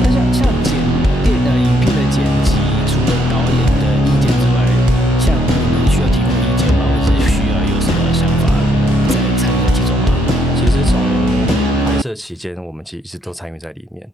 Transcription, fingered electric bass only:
X:1
M:4/4
L:1/8
Q:"Swing" 1/4=100
K:C#m
V:1 name="Fingered electric bass" clef=bass
B,,, D,,, E,,, F,,, B,,,2 C,,2 | C,,,2 E,,,2 C,,,2 B,,,2- | B,,, D,,, E,,, F,,, B,,,2 C,,2 | C,,,2 E,,,2 C,,,2 B,,,2- |
B,,, D,,, E,,, F,,, B,,,2 C,,2 |]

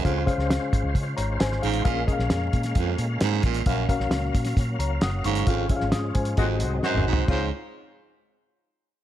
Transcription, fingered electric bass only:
X:1
M:4/4
L:1/16
Q:1/4=132
K:Db
V:1 name="Fingered electric bass" clef=bass
D,,2 z D,,2 z A,,, D,, D,2 A,,,2 A,,,2 =A,,,2 | B,,,2 z B,,, F,,2 B,,2 F,,2 B,,2 A,,2 =A,,,2 | B,,,2 z B,,, D,,2 B,,2 B,,2 D,,2 G,,,2 =G,,,2 | A,,,2 z A,,, A,,2 A,,2 A,,,2 C,,2 z A,,, _C,, =C,, |
D,,2 z12 z2 |]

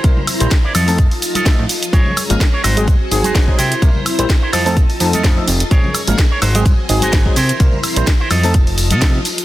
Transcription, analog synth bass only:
X:1
M:4/4
L:1/16
Q:"Swing 16ths" 1/4=127
K:Fphr
V:1 name="Analog synth bass" clef=bass
C,, z2 B,,, z2 F,,2 F,,, z4 =A,, z2 | B,,, z2 A,,, z2 A,,,2 A,, z A,,, A,,, A,,, z C, z | C,, z2 B,,, z2 F,,2 F,,, z F,, F,, F,, z F,,, z | B,,, z2 A,,, z2 A,,,2 A,, z A,,, A,,, A,,, z C, z |
C,, z2 B,,, z2 F,,2 F,,,3 C,2 z3 |]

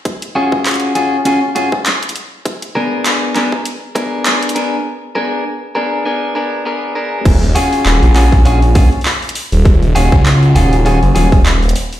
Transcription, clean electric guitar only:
X:1
M:4/4
L:1/8
Q:"Swing 16ths" 1/4=100
K:Ebm
V:1 name="Clean electric guitar"
z [DFGA]2 [DFGA] [DFGA] [DFGA] z2 | z [C=DAB]2 [CDAB] z [CDAB]2 [CDAB] | z [C=DAB] z [CDAB] [CDAB] [CDAB] [CDAB] [CDAB] | z [DFGA]2 [DFGA] [DFGA] [DFGA] z2 |
z [DFGA]2 [DFGA] [DFGA] [DFGA] z2 |]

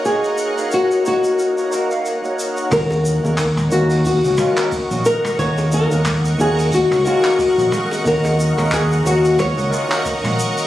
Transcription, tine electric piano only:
X:1
M:4/4
L:1/16
Q:"Swing 16ths" 1/4=90
K:Ebm
V:1 name="Tine electric piano"
[B,EGd]3 [B,EGf] z2 [B,EGd]3 [B,EGd] [B,EGB] [B,EGf] z [B,EGd]3 | [E,B,DG]3 [E,B,DB] z2 [E,B,DG]3 [E,B,DG] [E,B,DF] [E,B,DB] z [E,B,DG]3 | [E,B,DG]3 [E,B,DB] z2 [E,B,DG]3 [E,B,DG] [E,B,DF] [E,B,DB] z [E,B,DG]3 | [E,B,DG]3 [E,B,DB] z2 [E,B,DG]3 [E,B,DG] [E,B,DF] [E,B,DB] z [E,B,DG]3 |]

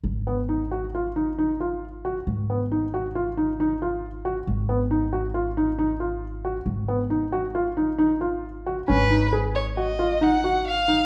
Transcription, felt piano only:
X:1
M:5/4
L:1/8
Q:1/4=136
K:G#dor
V:1 name="Felt piano"
z B, D F E D D E2 F | z B, D F E D D E2 F | z B, D F E D D E2 F | z B, D F E D D E2 F |
C D G2 F E D F2 D |]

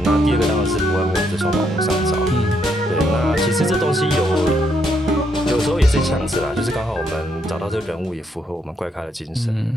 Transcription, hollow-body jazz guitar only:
X:1
M:4/4
L:1/8
Q:"Swing" 1/4=163
K:Fm
V:1 name="Hollow-body jazz guitar"
[A,=DG]4- [A,DG] z3 | [_G,C]4- [G,C] z3 | [E,DGc] z2 [_G,CF] z4 | [E,DGc] z2 [A,=DG] z4 |
[F,A,EG] z2 [B,D_F] z4 | [F,A,EG] z6 [A,=DG] |]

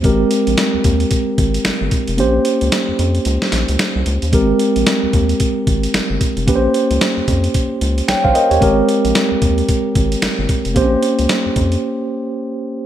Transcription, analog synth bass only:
X:1
M:4/4
L:1/16
Q:"Swing 16ths" 1/4=112
K:Bbdor
V:1 name="Analog synth bass" clef=bass
A,,,2 z B,,, z E,, E,,2 z2 A,,,2 G,,, G,,, z F,,, | B,,,2 z D,, z F,, F,,2 D,, z B,,, D,, z C,, D,, E,, | A,,,2 z B,,, z E,, E,,2 z2 A,,,2 G,,, G,,, z F,,, | B,,,2 z D,, z F,, F,,2 z2 D,,2 B,,, B,,, z E,, |
A,,,2 z B,,, z E,, E,,2 z2 A,,,2 G,,, G,,, z F,,, | B,,,2 z D,, z F,, F,,2 z8 |]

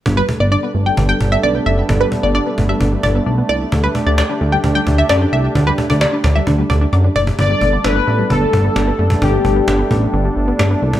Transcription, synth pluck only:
X:1
M:4/4
L:1/16
Q:1/4=131
K:G
V:1 name="Synth pluck"
z B z d d z2 g z g z e d z e z | z B z d d z2 e2 z d z3 d z | z B z d d z2 g z g z e d z e z | z B z d d z2 e2 z d z3 d z |
z16 | z16 |]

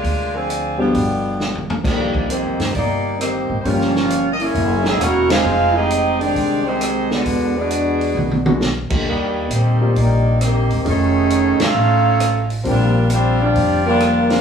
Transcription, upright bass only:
X:1
M:4/4
L:1/8
Q:"Swing" 1/4=133
K:Dphr
V:1 name="Upright bass" clef=bass
D,,4 G,,,4 | [K:Cm] C,,2- (3C,, F,, G,, G,,,3 A,,, | G,,,4 ^F,,,2 =E,,,2 | F,,,4 C,,4 |
=E,,4 =B,,,3 _D,, | E,,2 B,,2 B,,,3 =E,,, | F,,,3 z =A,,,4 | B,,,4 F,,,4 |]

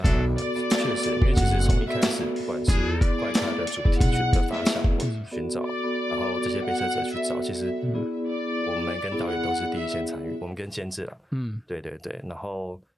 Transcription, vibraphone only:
X:1
M:4/4
L:1/16
Q:"Swing 16ths" 1/4=91
K:Bdor
V:1 name="Vibraphone"
[B,FAd]3 [B,FAd]3 [B,FAd]4- [B,FAd] [B,FAd]4- [B,FAd] | [B,EGd]6 z [B,EGd]6- [B,EGd] z2 | [B,FAd]3 [B,FAd]3 [B,FAd]4- [B,FAd] [B,FAd]4- [B,FAd] | [B,EGd]6 z [B,EGd]6- [B,EGd] z2 |]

